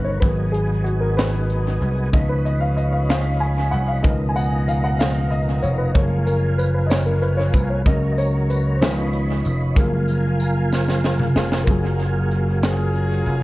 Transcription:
Already playing: slap bass G1, tonewheel organ B2 D#3 C#4 A#4, upright piano D#3 A#3 C#4 F#4 A#4 B4
0.04 upright piano C#5
0.20 slap bass G#1, upright piano F#3 B3 A#4 B4, tonewheel organ F#3 B3 D#4 G#4, kick, closed hi-hat
0.52 upright piano G#4, closed hi-hat
0.84 upright piano F#4, closed hi-hat
1.00 upright piano A#4
1.17 upright piano B4, snare, closed hi-hat
1.50 closed hi-hat
1.81 slap bass C2, closed hi-hat
2.13 slap bass C#2, upright piano D#3 F3 B3 D#5, tonewheel organ F3 C#4 D#4 B4, kick, closed hi-hat
2.29 upright piano B4
2.45 upright piano D#5, closed hi-hat
2.60 upright piano F5
2.77 upright piano D#5, closed hi-hat
2.92 upright piano F5
3.09 upright piano F5, snare, closed hi-hat
3.40 upright piano G#5, closed hi-hat
3.71 slap bass C2, upright piano F#5, closed hi-hat
3.88 upright piano F5
4.03 slap bass C#2, tonewheel organ B2 F3 D#4 A#4, upright piano D#3 F3 A#3 B3 D#5, kick, closed hi-hat
4.29 upright piano G#5
4.36 upright piano F#5, closed hi-hat, tambourine
4.68 upright piano F5, closed hi-hat, tambourine
4.84 upright piano F#5
4.99 upright piano F5, snare, closed hi-hat, tambourine
5.30 upright piano D#5, closed hi-hat
5.63 slap bass F1, upright piano C#5, closed hi-hat, tambourine
5.78 upright piano B4
5.94 slap bass F#1, upright piano F3 G#3 A#3 C#5, tonewheel organ F3 A#3 F4 G#4, kick, closed hi-hat
6.27 upright piano A#4, closed hi-hat, tambourine
6.58 upright piano B4, closed hi-hat, tambourine
6.74 upright piano B4
6.87 upright piano C#5 D#5, tambourine
6.91 snare, closed hi-hat
7.06 upright piano A#4
7.22 upright piano B4, closed hi-hat
7.37 upright piano C#5
7.54 slap bass C2, upright piano B4, kick, closed hi-hat, tambourine
7.70 upright piano C#5
7.86 slap bass C#2, upright piano C#3 F#3 A#3 D#5, tonewheel organ F#3 A#3 C#4 A#4, kick, closed hi-hat
8.12 upright piano D#5
8.18 upright piano C#5, closed hi-hat, tambourine
8.50 upright piano B4, closed hi-hat, tambourine
8.75 upright piano C5
8.81 slap bass C#2, upright piano D#3 F3 B3 C#5, tonewheel organ F3 C#4 D#4 B4, snare, closed hi-hat, tambourine
9.13 closed hi-hat
9.45 slap bass F1, closed hi-hat, tambourine
9.76 slap bass F#1, upright piano F3 G#3 A#3, tonewheel organ F3 A#3 F4 G#4, kick, closed hi-hat
10.08 closed hi-hat, tambourine
10.40 closed hi-hat, tambourine
10.72 snare, tambourine
10.88 snare
11.04 snare
11.19 mid tom
11.35 slap bass F1, upright piano F3 G#3 A#3, snare, tambourine
11.52 snare
11.64 slap bass F#1, upright piano F#3 A#3 F4, tonewheel organ F#3 A#3 F4 G#4, kick, closed hi-hat
11.70 upright piano G#4
11.99 closed hi-hat
12.31 closed hi-hat
12.63 horn section C#4 F4 G#4, snare, closed hi-hat
12.95 closed hi-hat
13.26 slap bass F1, closed hi-hat

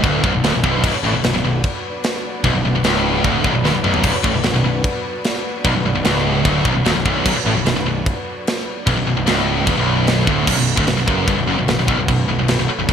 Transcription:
Already playing: string section F#3 B3 D4 F#4 B4
0.03 picked electric bass D1, distorted electric guitar D2, kick, china
0.23 picked electric bass B0, distorted electric guitar B1, kick
0.34 picked electric bass B0, distorted electric guitar B1
0.44 picked electric bass D1, distorted electric guitar D2, snare, china
0.54 picked electric bass B0, distorted electric guitar B1
0.63 picked electric bass B0, distorted electric guitar B1, kick
0.83 picked electric bass B0, distorted electric guitar B1, kick, china, crash
0.94 muted distorted electric guitar stroke, muted picked electric bass stroke, muted overdriven electric guitar stroke
1.03 picked electric bass A1, distorted electric guitar A2
1.14 picked electric bass B0, distorted electric guitar B1
1.24 picked electric bass B0, distorted electric guitar B1, snare, china
1.34 picked electric bass B0, distorted electric guitar B1
1.43 picked electric bass B0, distorted electric guitar B1
1.64 kick, china
2.04 snare, china
2.44 picked electric bass B0, distorted electric guitar B1, kick, china
2.53 picked electric bass B0, distorted electric guitar B1
2.63 picked electric bass B0, distorted electric guitar B1
2.73 picked electric bass B0, distorted electric guitar B1
2.83 picked electric bass C#1, distorted electric guitar C#2, snare, china
3.24 picked electric bass D1, distorted electric guitar D2, kick, china
3.44 picked electric bass B0, distorted electric guitar B1, kick
3.53 picked electric bass B0, distorted electric guitar B1
3.64 picked electric bass D1, distorted electric guitar D2, snare
3.73 picked electric bass B0, distorted electric guitar B1
3.84 picked electric bass B0, distorted electric guitar B1, mid tom
3.94 floor tom
4.03 picked electric bass B0, distorted electric guitar B1, kick, china, crash
4.13 muted picked electric bass stroke, muted distorted electric guitar stroke, muted overdriven electric guitar stroke
4.23 picked electric bass A1, distorted electric guitar A2, kick
4.33 picked electric bass B0, distorted electric guitar B1
4.43 picked electric bass B0, distorted electric guitar B1, snare, china
4.54 picked electric bass B0, distorted electric guitar B1
4.64 picked electric bass B0, distorted electric guitar B1
4.84 kick, china
5.24 snare, china
5.64 picked electric bass B0, distorted electric guitar B1, kick, china
5.75 picked electric bass B0, distorted electric guitar B1
5.85 picked electric bass B0, distorted electric guitar B1
5.95 picked electric bass B0, distorted electric guitar B1
6.05 picked electric bass C#1, distorted electric guitar C#2, snare, china
6.45 picked electric bass D1, distorted electric guitar D2, kick, china
6.65 picked electric bass B0, distorted electric guitar B1, kick
6.75 picked electric bass B0, distorted electric guitar B1
6.84 picked electric bass D1, distorted electric guitar D2, snare, china
6.94 picked electric bass B0, distorted electric guitar B1
7.05 picked electric bass B0, distorted electric guitar B1, kick
7.25 picked electric bass B0, distorted electric guitar B1, kick, crash, china
7.35 muted picked electric bass stroke, muted distorted electric guitar stroke, muted overdriven electric guitar stroke
7.45 picked electric bass A1, distorted electric guitar A2
7.55 picked electric bass B0, distorted electric guitar B1
7.65 picked electric bass B0, distorted electric guitar B1, snare, china
7.75 picked electric bass B0, distorted electric guitar B1
7.86 picked electric bass B0, distorted electric guitar B1
8.06 kick, china
8.47 snare, china
8.87 picked electric bass B0, distorted electric guitar B1, kick, china
8.97 picked electric bass B0, distorted electric guitar B1
9.07 picked electric bass B0, distorted electric guitar B1
9.17 picked electric bass B0, distorted electric guitar B1
9.26 picked electric bass C#1, distorted electric guitar C#2, snare, china
9.66 picked electric bass E1, distorted electric guitar E2, kick, china
9.77 picked electric bass B0, distorted electric guitar B1
10.07 snare, china
10.27 picked electric bass D1, distorted electric guitar D2, kick
10.47 picked electric bass B0, distorted electric guitar B1, string section D3 F#3 B3 F#4 B4, kick, crash, china
10.58 picked electric bass B0, distorted electric guitar B1
10.77 picked electric bass D1, distorted electric guitar D2, kick
10.87 picked electric bass B0, distorted electric guitar B1, snare, china
10.97 picked electric bass B0, distorted electric guitar B1
11.07 picked electric bass F#1, distorted electric guitar F#2, kick
11.27 picked electric bass G1, distorted electric guitar G2, kick, china
11.38 picked electric bass B0, distorted electric guitar B1
11.47 picked electric bass F#1, distorted electric guitar F#2
11.58 picked electric bass B0, distorted electric guitar B1
11.67 picked electric bass B0, distorted electric guitar B1, snare, china
11.78 picked electric bass B0, distorted electric guitar B1
11.88 picked electric bass B0, distorted electric guitar B1, kick
11.98 picked electric bass B0, distorted electric guitar B1
12.08 picked electric bass B0, distorted electric guitar B1, kick, china
12.28 picked electric bass B0, distorted electric guitar B1
12.39 picked electric bass B0, distorted electric guitar B1
12.48 picked electric bass B0, distorted electric guitar B1, snare, china
12.59 picked electric bass B0, distorted electric guitar B1
12.68 muted overdriven electric guitar stroke, muted distorted electric guitar stroke, muted picked electric bass stroke
12.79 picked electric bass B0, distorted electric guitar B1
12.89 picked electric bass B0, distorted electric guitar B1, kick, china

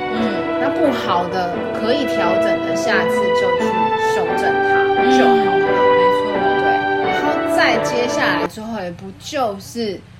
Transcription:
Already playing: trombone section B2 D4, french horn section F#4, viola section B4, violin section F#5, trumpet section F#5
0.15 double bass section B1, cello section B2, viola section F#3, french horn section E4, violin section E5, trumpet section E5
0.38 double bass section B1, cello section B2, viola section B3
0.84 double bass section B1, cello section B2, viola section F#3, french horn section D4, violin section D5, trumpet section D5, taiko low-mid
1.07 taiko low-mid
1.30 taiko low
1.52 double bass section A1, cello section A2, timpani A2, trombone section C3 B3, viola section A3, french horn section E4, violin section E5, trumpet section E5, taiko
1.76 double bass section A1, cello section A2, viola section B3
1.99 double bass section A1, cello section A2, viola section C4
2.21 double bass section A1, cello section A2, viola section A3, taiko
2.44 double bass section A1, cello section A2, viola section B3
2.67 double bass section A1, cello section A2, viola section C4, taiko mid
2.90 double bass section A1, cello section A2, viola section A3, french horn section B4, violin section B5, trumpet section B5
3.13 double bass section A1, cello section A2, viola section B3
3.59 double bass section A1, cello section A2, viola section A3, french horn section A4, violin section A5, trumpet section A5, taiko
3.83 taiko mid
4.05 taiko mid
4.27 double bass section B1, cello section B2, trombone section B2 D4, viola section G3 G4, french horn section G4, violin section G5, trumpet section G5, taiko
4.51 double bass section B1, cello section B2, viola section B3
4.74 double bass section B1, cello section B2, viola section D4
4.97 double bass section B1, cello section B2, viola section G3, taiko
5.19 double bass section B1, cello section B2, viola section B3
5.43 double bass section B1, cello section B2, viola section D4, taiko mid
5.65 double bass section B1, cello section B2, viola section G3, french horn section B4, violin section B5, trumpet section B5
5.89 double bass section B1, cello section B2, viola section B3, taiko rim
6.33 double bass section B1, cello section B2, viola section G3, french horn section G4, violin section G5, trumpet section G5, taiko
6.58 taiko mid
6.81 taiko mid
7.02 double bass section D2, cello section D3, timpani D3, trombone section E3, viola section E3 E4, french horn section F#4, violin section F#5, trumpet section F#5, taiko
7.25 double bass section D2, cello section D3, viola section A3, french horn section E4, violin section E5, trumpet section E5
7.50 double bass section D2, cello section D3, viola section D4
7.71 double bass section D2, cello section D3, viola section E3, french horn section D4, violin section D5, trumpet section D5, taiko
7.95 double bass section D2, cello section D3, viola section A3
8.18 double bass section D2, cello section D3, viola section D4, taiko mid
8.41 double bass section D2, cello section D3, viola section E3, french horn section A3, violin section A4, trumpet section A4

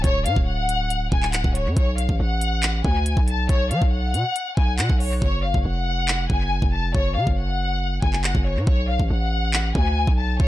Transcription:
0.04 808-style bass D1, violin section C#5, kick, closed hi-hat
0.25 808-style bass A2, violin section F5, closed hi-hat
0.36 808-style bass D1, kick
0.47 violin section F#5
0.69 closed hi-hat
0.90 closed hi-hat
1.12 808-style bass D1, violin section G#5, kick
1.23 clap
1.33 violin section F#5, clap, closed hi-hat
1.44 808-style bass D1, kick
1.55 violin section C#5, closed hi-hat
1.66 808-style bass F#2
1.77 808-style bass B1, violin section C#5, kick, closed hi-hat
1.98 violin section F5, closed hi-hat
2.09 808-style bass A1, kick
2.20 808-style bass A1, violin section F#5
2.41 closed hi-hat
2.63 clap, closed hi-hat
2.84 808-style bass D2, violin section G#5, kick
3.06 closed hi-hat
3.17 808-style bass B1, kick
3.28 violin section A5, closed hi-hat
3.49 808-style bass B1, violin section C#5, kick, closed hi-hat
3.71 808-style bass F#3, violin section F5, closed hi-hat
3.82 808-style bass B1, kick
3.92 violin section F#5
4.14 808-style bass B2, closed hi-hat
4.36 closed hi-hat
4.57 808-style bass B1, violin section G#5, kick
4.79 808-style bass B2, violin section F#5, clap, closed hi-hat
4.90 808-style bass B1, kick
5.00 violin section C#5, open hi-hat
5.22 808-style bass F#1, violin section C#5, kick
5.43 violin section F5
5.54 808-style bass F#1, kick
5.65 808-style bass F1, violin section F#5
6.08 clap
6.30 808-style bass F#1, violin section G#5, kick
6.62 808-style bass F1, kick
6.73 violin section A5
6.94 808-style bass F#1, violin section C#5, kick
7.16 808-style bass C#3, violin section F5
7.27 808-style bass F#1, kick
7.38 violin section F#5
8.02 808-style bass F#1, violin section G#5, kick
8.13 clap
8.24 violin section F#5, clap
8.35 808-style bass F#1, kick
8.45 violin section C#5
8.56 808-style bass A2
8.67 808-style bass B1, violin section C#5, kick
8.89 violin section F5
8.99 808-style bass A1, kick
9.10 808-style bass A1, violin section F#5
9.54 clap
9.75 808-style bass D2, violin section G#5, kick
10.07 808-style bass B1, kick
10.18 violin section A5
10.40 808-style bass B1, violin section C#5, kick

